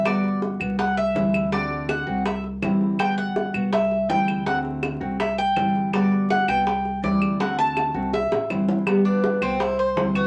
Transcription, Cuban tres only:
X:1
M:4/4
L:1/8
Q:1/4=163
K:G
V:1 name="Cuban tres"
d2 z2 f e3 | d2 f2 e z3 | g f3 e2 g2 | f z3 e g3 |
d2 f g3 d2 | f a3 e2 z2 | z D2 C E c2 F |]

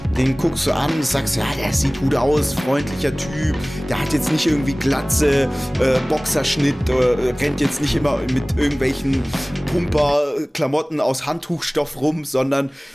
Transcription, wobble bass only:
X:1
M:4/4
L:1/8
Q:"Swing 16ths" 1/4=142
K:F#m
V:1 name="Wobble bass" clef=bass
F,,,4 z A,,,3 | F,,,4 z F,,,3 | F,,,4 z A,,,3 | F,,,4 E,,,4 |
F,,,4 z A,,,3 | F,,,4 F,,,4 |]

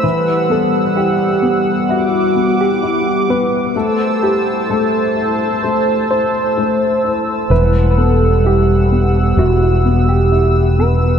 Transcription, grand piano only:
X:1
M:4/4
L:1/8
Q:1/4=64
K:Em
V:1 name="Grand piano"
E, B, E B, E B, E B, | A, E A, E A, E A, E | E, B, E B, E B, E B, |]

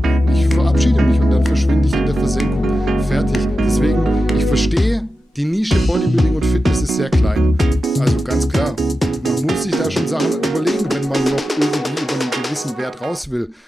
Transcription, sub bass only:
X:1
M:4/4
L:1/16
Q:1/4=127
K:B
V:1 name="Sub bass" clef=bass
C,,16 | F,,,12- F,,,2 G,,,2- | G,,,8 z8 | B,,,2 z B,,2 z B,,,2 B,,,2 z2 C,,2 =D,,2 |
C,,2 z C,2 z C,,2 z2 C,,2 B,,,2 =G,,,2 | F,,,2 z F,,2 z F,,,2 F,,,2 z2 A,,,2 G,,,2 | G,,,2 z G,,2 z F,,2 G,,2 G,,,2 z4 |]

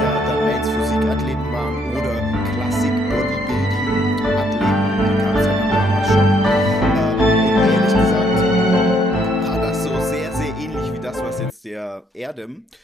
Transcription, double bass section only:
X:1
M:6/8
L:1/16
Q:3/8=52
K:G
V:1 name="Double bass section" clef=bass
D,,8- D,,3 z | G,,,2 G,,,2 G,,,2 G,,,2 G,,,2 G,,,2 | G,,,2 G,,,2 G,,,2 G,,,2 G,,,2 G,,,2 | A,,,2 A,,,2 A,,,2 A,,,2 A,,,2 A,,,2 |
A,,,2 A,,,2 A,,,2 A,,,2 A,,,2 A,,,2 |]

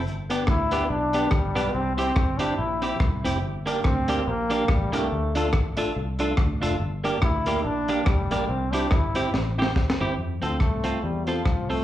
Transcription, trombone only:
X:1
M:4/4
L:1/8
Q:"Swing" 1/4=142
K:F
V:1 name="Trombone"
z2 E2 D2 G,2 | C C2 D E2 z2 | z2 C2 B,2 G, A,- | A, z6 z |
z2 E2 D2 G,2 | C D E2 z4 | z C A,2 G, F,2 A, |]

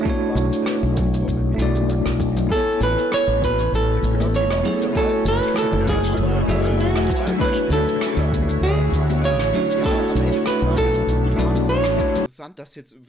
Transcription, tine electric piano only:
X:1
M:4/4
L:1/8
Q:"Swing 16ths" 1/4=98
K:Bdor
V:1 name="Tine electric piano"
[A,DEFc]4- [A,DEFc] [A,DEFd]3 | [B,EAcg]6- [B,EAcg] [B,EGAc] | [A,EFcg]4- [A,EFcg] [A,EFGe]2 z | [A,DEFc]6- [A,DEFc] [A,DEFc] |
[A,DEFc]4- [A,DEFc] [A,DEFd]2 [A,DEFc] |]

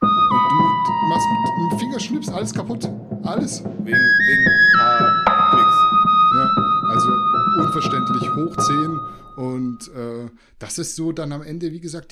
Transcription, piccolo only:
X:1
M:4/4
L:1/16
Q:1/4=114
K:none
V:1 name="Piccolo"
_e'2 _c'3- c'/2 c'/2 _b6 z4 | z12 _a'2 _b'2 | _a'2 _f'4 _e'6 e'2 f'2 | _e'2 e'4 _f'2 e'6 z2 |
_e'2 z12 z2 |]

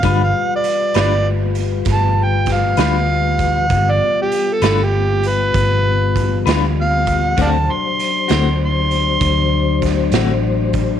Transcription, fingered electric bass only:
X:1
M:12/8
L:1/8
Q:3/8=65
K:G
V:1 name="Fingered electric bass" clef=bass
G,,, z2 G,,,3 G,,,3 D,,3 | G,,, z2 G,,,3 G,,,3 D,,3 | D,, z2 D,,3 D,,3 A,,,3 |]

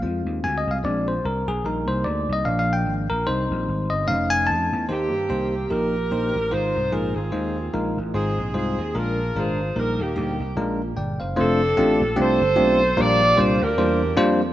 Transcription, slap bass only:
X:1
M:4/4
L:1/8
Q:"Swing" 1/4=148
K:Eb
V:1 name="Slap bass" clef=bass
F,, E,, D,, C,, B,,,2 C,, _C,, | B,,, C,, D,, C,, B,,,2 A,,, B,,, | C,, B,,, A,,, G,,, F,,,2 F,, _F,, | E,, G,, C,,2 B,,,2 B,,, =A,,, |
A,,, C,, B,,, A,,, E,,2 B,,, =A,,, | A,,, B,,, C,, E,, B,,,2 A,,,2 | B,,, E,, D,, C,, B,,,2 G,,, _G,,, | [K:F] F,,,2 A,,, B,,, C,, G,,, =B,,,2 |
B,,,2 C,, D,, E,,2 F,,2 |]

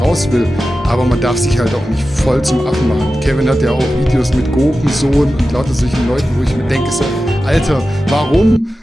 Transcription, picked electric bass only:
X:1
M:4/4
L:1/16
Q:1/4=112
K:Gm
V:1 name="Picked electric bass" clef=bass
G,,,3 F,,,3 G,,,2 A,,,2 G,,,4 ^C,,2 | D,,4 E,,2 D,,2 D,2 D,,4 =B,,,2 | C,,3 B,,,3 C,,2 D,,2 C,,4 ^F,,,2 | G,,,4 A,,,2 G,,,2 G,,2 G,,,4 ^F,,,2 |]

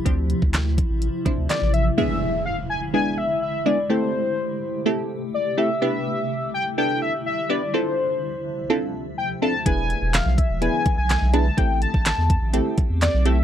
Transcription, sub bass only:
X:1
M:4/4
L:1/16
Q:1/4=125
K:Ephr
V:1 name="Sub bass" clef=bass
D,,3 D,,4 A,,,2 z2 D,, z A,,,3 | z16 | z16 | z16 |
z16 | E,,,3 E,,,2 B,,,2 E,,,2 z2 B,,,2 B,,,3 | A,,,3 A,,,2 E,,2 A,,,2 z2 E,,2 B,,,3 |]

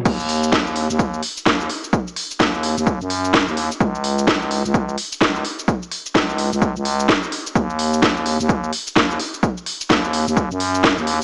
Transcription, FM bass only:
X:1
M:4/4
L:1/16
Q:"Swing 16ths" 1/4=128
K:Ebm
V:1 name="FM bass" clef=bass
E,,4 E,,3 E,,3 z2 E,,2 z2 | z4 E,,3 E,,2 G,,4 E,,2 z | D,,4 D,,3 D,,3 z2 D,,2 z2 | z4 D,,3 D,,2 D,,3 z4 |
E,,4 E,,3 E,,3 z2 E,,2 z2 | z4 E,,3 E,,2 G,,4 E,,2 z |]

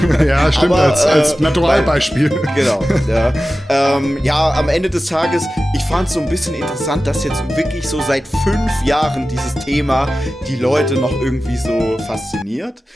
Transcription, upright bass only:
X:1
M:4/4
L:1/8
Q:"Swing" 1/4=174
K:C
V:1 name="Upright bass" clef=bass
C,,4 G,,4 | C,,4 G,,4 | C,,4 G,,4 | C,,4 G,,4 |
G,,,4 D,,4 | G,,,2 B,,,2 A,,,2 G,,,2 | F,,,4 C,,4 | C,,4 G,,4 |
C,,4 G,,,4 |]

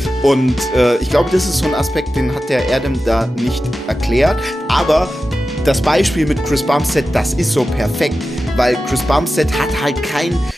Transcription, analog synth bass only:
X:1
M:4/4
L:1/16
Q:"Swing 16ths" 1/4=114
K:Bdor
V:1 name="Analog synth bass" clef=bass
B,,,2 z C,, C,, C,, z B,,, B,, z B,, B,, E,, E,, z =C,, | B,,,2 z C,, C,, C,, z B,,, B,, z B,, B,, C,, C,, A,,,2- | A,,,2 z G,,, G,,, G,,, z A,,, A,, z A,, A,, A,, A,, z _B,,, | A,,,2 z B,,, B,,, B,,, z A,,, A,, z A,, A,, E,, E,, z =C,, |
B,,, z2 C,, B,,,2 z D,, B,,, B,,, z C,, z2 B,,, z |]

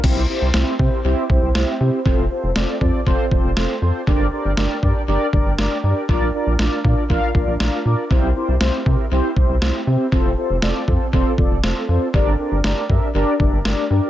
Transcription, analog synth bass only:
X:1
M:4/4
L:1/16
Q:1/4=119
K:F
V:1 name="Analog synth bass" clef=bass
C,, C,, z C,, C,, z C, z C,, z C,, C,, C,, z C, z | F,,, F,,, z F,,, F,,, z F,, z F,,, z F,,, F,,, F,,, z F,, z | G,,, G,,, z G,,, G,,, z G,, z G,,, z G,,, G,,, G,,, z G,, z | B,,, B,,, z B,,, B,,, z B,, z B,,, z B,,, B,,, B,,, z B,, z |
C,, C,, z C,, C,, z C, z C,, z C,, C,, C,, z C, z | F,,, F,,, z F,,, F,,, z F,, z F,,, z F,,, F,,, F,,, z F,, z | G,,, G,,, z G,,, G,,, z G,, z G,,, z G,,, G,,, G,,, z G,, z |]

